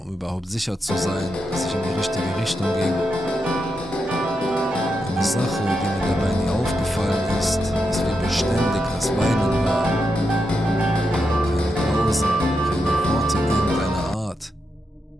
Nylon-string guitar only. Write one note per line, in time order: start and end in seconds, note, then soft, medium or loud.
0.89 1.50 F3 medium
0.89 1.19 C4 soft
0.89 1.19 E4 soft
0.89 1.20 A4 medium
1.35 1.63 C4 soft
1.35 1.63 E4 medium
1.35 1.63 A4 medium
1.53 2.14 C3 medium
1.70 2.13 C4 medium
1.70 2.13 E4 medium
1.70 2.13 A4 medium
2.17 2.78 F3 medium
2.17 2.47 C4 soft
2.17 2.47 E4 medium
2.17 2.48 A4 medium
2.63 2.91 C4 medium
2.63 2.91 E4 medium
2.63 2.91 A4 medium
2.81 3.42 C3 medium
2.98 3.24 C4 soft
2.98 3.24 E4 medium
2.98 3.25 A4 medium
3.26 3.87 B3 medium
3.26 3.87 D4 medium
3.26 3.87 G4 medium
3.45 4.06 E3 medium
3.91 4.35 B3 soft
3.91 4.35 D4 medium
3.91 4.35 G4 medium
4.10 4.70 B2 medium
4.41 4.68 B3 soft
4.41 4.68 D4 medium
4.41 4.68 G4 medium
4.74 5.34 A2 medium
4.74 5.04 G3 soft
4.74 5.04 C#4 soft
4.74 5.04 E4 medium
5.19 5.63 G3 medium
5.19 5.63 C#4 medium
5.19 5.63 E4 medium
5.38 5.98 E3 medium
5.68 5.87 G3 medium
5.68 5.88 C#4 soft
5.68 5.88 E4 medium
6.01 6.62 F3 medium
6.01 6.11 A3 medium
6.01 6.11 C4 medium
6.01 6.11 E4 medium
6.18 6.60 A3 medium
6.18 6.61 C4 medium
6.18 6.61 E4 medium
6.65 7.26 C3 medium
6.65 6.84 A3 medium
6.65 6.84 C4 medium
6.65 6.84 E4 medium
6.95 7.15 A3 medium
6.95 7.15 C4 medium
6.95 7.15 E4 medium
7.29 7.90 F3 medium
7.29 7.72 A3 medium
7.29 7.72 C4 soft
7.29 7.73 E4 medium
7.75 8.19 A3 medium
7.75 8.19 C4 medium
7.75 8.19 E4 medium
7.93 8.54 C3 medium
8.25 8.34 A3 medium
8.25 8.35 C4 medium
8.25 8.35 E4 medium
8.39 8.67 B3 medium
8.39 8.67 D4 medium
8.39 8.67 G4 medium
8.57 9.18 E3 medium
9.03 9.31 B3 medium
9.03 9.31 D4 medium
9.03 9.31 G4 medium
9.22 9.82 B2 soft
9.39 9.81 B3 medium
9.39 9.81 D4 medium
9.39 9.81 G4 medium
9.86 10.46 A2 medium
9.86 10.12 G3 medium
9.86 10.12 C#4 medium
9.86 10.13 E4 medium
10.16 10.60 G3 medium
10.16 10.60 C#4 medium
10.16 10.60 E4 medium
10.50 11.10 E3 medium
10.67 10.93 G3 medium
10.67 10.93 C#4 medium
10.67 10.93 E4 medium
10.96 11.30 A3 medium
10.96 11.31 C4 medium
10.96 11.31 F4 medium
11.15 11.75 D3 medium
11.31 11.73 A3 medium
11.31 11.73 C4 medium
11.31 11.73 F4 medium
11.79 12.39 A2 medium
11.79 12.19 A3 soft
11.79 12.19 C4 soft
11.79 12.19 F4 medium
12.42 13.02 D3 medium
12.42 12.85 A3 medium
12.42 12.85 C4 medium
12.42 12.85 F4 medium
12.87 13.31 A3 medium
12.87 13.31 C4 medium
12.87 13.31 F4 medium
13.05 13.66 A2 medium
13.36 13.47 A3 medium
13.36 13.47 C4 medium
13.36 13.48 F4 medium
13.51 13.79 G3 medium
13.51 13.79 A#3 medium
13.51 13.79 D#4 medium
13.69 14.14 C3 medium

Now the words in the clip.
um überhaupt sicher zu sein, dass ich in die richtige Richtung ging. Eine Sache, die mir dabei nie aufgefallen ist, ist, wie beständig das Weinen war. Keine Pausen, keine Worte irgendeiner Art.